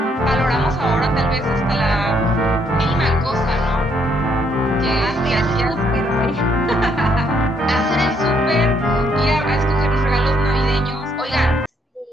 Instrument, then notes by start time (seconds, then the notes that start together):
pipe organ
Already playing: G4
0.04 C4
0.18 D1 D2 F3 A4
0.34 E1 E2
0.50 F1 F2 D3 G4
0.80 A1 A2 E3 A4
0.96 G1 G2
1.12 F1 F2 F3
1.41 E1 E2 G3 A#4
1.58 F1 F2
1.74 G1 G2 D5
2.04 A1 A2 A3 C#5
2.19 A#1 A#2
2.36 A1 A2 A#4
2.68 G1 G2 E3 A4
2.83 F1 F2
2.97 E1 E2 G4
3.29 D1 D2 F3 A4
3.46 A#4
3.62 C5
3.76 A#4
3.90 F1 F2 C4 A4
4.06 G1 G2
4.21 A1 A2
4.51 C2 C3 G4
4.67 A#1 A#2
4.83 A1 A2
5.14 F1 F2 A3 F4
5.29 G1 G2
5.45 A1 A2
5.75 A#1 A#2 G3 G4
5.91 A3
6.06 C2 C3 A#3
6.36 A#1 A#2 D4 F4
6.51 C4
6.66 A1 A2 A#3
6.96 G1 G2 A3 E4
7.12 A#3
7.27 A1 A2 C4 D4
7.58 D#2 D#3 G3 D#4 G5
7.73 G#3
7.88 D2 D3 A#3
8.18 C2 C3 D4 G4 D#5
8.36 C4
8.51 A#1 A#2 A#3
8.80 F1 F2 G#3 G#4 F5
8.95 A#3
9.11 G1 G2 C4 D#5
9.42 G1 G2 D4 G4 B4
9.58 D#4
9.74 D4
9.89 C4
10.05 B3
10.21 D#4
10.36 D4
10.52 C4
10.70 B3
11.01 D4
11.30 D#1 D#2 C4 C5
11.45 D4
11.62 D1 D2 D#4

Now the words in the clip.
valoramos ahora tal vez hasta la mínima cosa, ¿no? Que, hacer el súper, güey. hacer el súper, ir a, escoger los regalos navideños. Oigan,